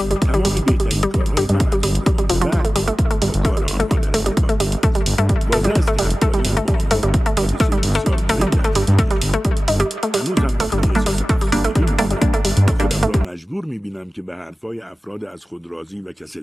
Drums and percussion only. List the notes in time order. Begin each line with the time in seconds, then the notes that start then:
0.11 closed hi-hat
0.22 kick, closed hi-hat
0.34 closed hi-hat
0.45 open hi-hat
0.57 closed hi-hat
0.68 kick, closed hi-hat
0.80 closed hi-hat
0.91 open hi-hat
1.03 closed hi-hat
1.14 kick, closed hi-hat
1.26 closed hi-hat
1.37 open hi-hat
1.49 closed hi-hat
1.60 kick, closed hi-hat
1.72 closed hi-hat
1.83 open hi-hat
1.95 closed hi-hat
2.06 kick, closed hi-hat
2.18 closed hi-hat
2.29 open hi-hat
2.42 closed hi-hat
2.52 kick, closed hi-hat
2.65 closed hi-hat
2.76 open hi-hat
2.88 closed hi-hat
2.99 kick, closed hi-hat
3.11 closed hi-hat
3.22 open hi-hat
3.34 closed hi-hat
3.45 kick, closed hi-hat
3.57 closed hi-hat
3.68 open hi-hat
3.80 closed hi-hat
3.91 kick, closed hi-hat
4.03 closed hi-hat
4.14 open hi-hat
4.26 closed hi-hat
4.37 kick, closed hi-hat
4.49 closed hi-hat
4.60 open hi-hat
4.72 closed hi-hat
4.83 kick, closed hi-hat
4.95 closed hi-hat
5.06 open hi-hat
5.18 closed hi-hat
5.29 kick, closed hi-hat
5.41 closed hi-hat
5.52 open hi-hat
5.64 closed hi-hat
5.75 kick, closed hi-hat
5.87 closed hi-hat
5.99 open hi-hat
6.10 closed hi-hat
6.21 kick, closed hi-hat
6.34 closed hi-hat
6.45 open hi-hat
6.57 closed hi-hat
6.68 kick, closed hi-hat
6.80 closed hi-hat
6.91 open hi-hat
7.03 closed hi-hat
7.14 kick, closed hi-hat
7.26 closed hi-hat
7.37 open hi-hat
7.49 closed hi-hat
7.60 kick, closed hi-hat
7.72 closed hi-hat
7.83 open hi-hat
7.95 closed hi-hat
8.06 kick, closed hi-hat
8.18 closed hi-hat
8.29 open hi-hat
8.41 closed hi-hat
8.52 kick, closed hi-hat
8.64 closed hi-hat
8.75 open hi-hat
8.87 closed hi-hat
8.99 kick, closed hi-hat
9.11 closed hi-hat
9.21 open hi-hat
9.34 closed hi-hat
9.45 kick, closed hi-hat
9.57 closed hi-hat
9.68 open hi-hat
9.80 closed hi-hat
9.91 closed hi-hat
10.03 closed hi-hat
10.14 open hi-hat
10.26 closed hi-hat
10.37 kick, closed hi-hat
10.49 closed hi-hat
10.60 open hi-hat
10.72 closed hi-hat
10.83 kick, closed hi-hat
10.95 closed hi-hat
11.06 open hi-hat
11.18 closed hi-hat
11.29 kick, closed hi-hat
11.41 closed hi-hat
11.52 open hi-hat
11.64 closed hi-hat
11.75 kick, closed hi-hat
11.87 closed hi-hat
11.99 open hi-hat
12.11 closed hi-hat
12.22 kick, closed hi-hat
12.34 closed hi-hat
12.45 open hi-hat
12.57 closed hi-hat
12.68 kick, closed hi-hat
12.80 closed hi-hat
12.91 open hi-hat
13.03 closed hi-hat
13.14 kick, closed hi-hat